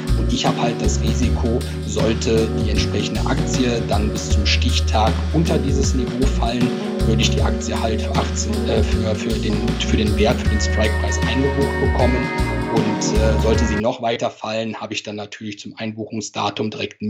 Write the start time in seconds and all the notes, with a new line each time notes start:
Already playing: D#3 F#3 A#3 C#4 F#4
0.07 A#1, ride, tambourine
0.30 tambourine
0.44 D#3 A#3 C#4 F#4, snare, ride, tambourine
0.66 D#3 A#3, tambourine
0.70 C#4 F#4
0.84 C#2, ride, tambourine
1.07 snare, tambourine, triangle
1.22 D#2, kick, ride, tambourine
1.45 ride, tambourine
1.61 ride, tambourine
1.82 tambourine
1.98 snare, ride, tambourine
2.22 ride, tambourine
2.35 D#3 A#3 C#4, ride, tambourine
2.41 F#4
2.60 kick, tambourine
2.75 F#2, ride, tambourine
2.99 ride, tambourine
3.15 A#1, open hi-hat, tambourine, triangle
3.35 D#3 A#3 C#4, snare, tambourine
3.41 F#4
3.53 snare, ride, tambourine
3.76 D#2, tambourine
3.92 kick, ride, tambourine
4.15 snare, tambourine, triangle
4.30 D#2, kick, ride, tambourine
4.54 tambourine
4.68 ride, tambourine
4.93 tambourine
5.07 snare, ride, tambourine
5.31 tambourine
5.43 G#3 A#3, ride, tambourine
5.49 F#4
5.68 kick, tambourine
5.83 kick, ride, tambourine
6.07 snare, tambourine
6.22 A#1, ride, tambourine
6.46 tambourine
6.60 G#3 A#3 F#4, snare, ride, tambourine
6.81 G#3 A#3, tambourine
6.86 F#4
6.99 C#2, ride, tambourine
7.22 snare, tambourine, triangle
7.37 D#2, kick, ride, tambourine
7.61 ride, tambourine
7.76 ride, tambourine
7.99 tambourine
8.15 snare, ride, tambourine
8.37 ride, tambourine
8.50 G#3 A#3, ride, tambourine
8.56 F#4
8.76 kick, tambourine
8.92 F#2, ride, tambourine
9.15 ride, tambourine
9.30 A#1, open hi-hat, tambourine, triangle
9.50 G#3 A#3, snare
9.54 F#4, tambourine
9.68 snare, ride, tambourine
9.92 D#2, tambourine
10.06 kick, ride, tambourine
10.30 snare, tambourine, triangle
10.45 D#2 C#3 F#3 D#4 F#4, kick, ride, tambourine
10.70 tambourine
10.84 ride, tambourine
11.08 F#4, tambourine
11.22 snare, ride, tambourine
11.46 tambourine
11.58 D#3 A#3 F#4, ride, tambourine
11.62 C#4 F#4
11.84 kick, tambourine
11.99 G#4, kick, ride, tambourine
12.23 snare, tambourine
12.38 A#1, ride, tambourine
12.61 tambourine
12.75 D#3 A#3 C#4 F#4, snare, ride, tambourine
12.96 D#3 A#3 C#4
13.00 F#4, tambourine
13.15 C#2, ride, tambourine
13.39 snare, tambourine, triangle
13.53 D#2 C#4, kick, ride, tambourine
13.77 ride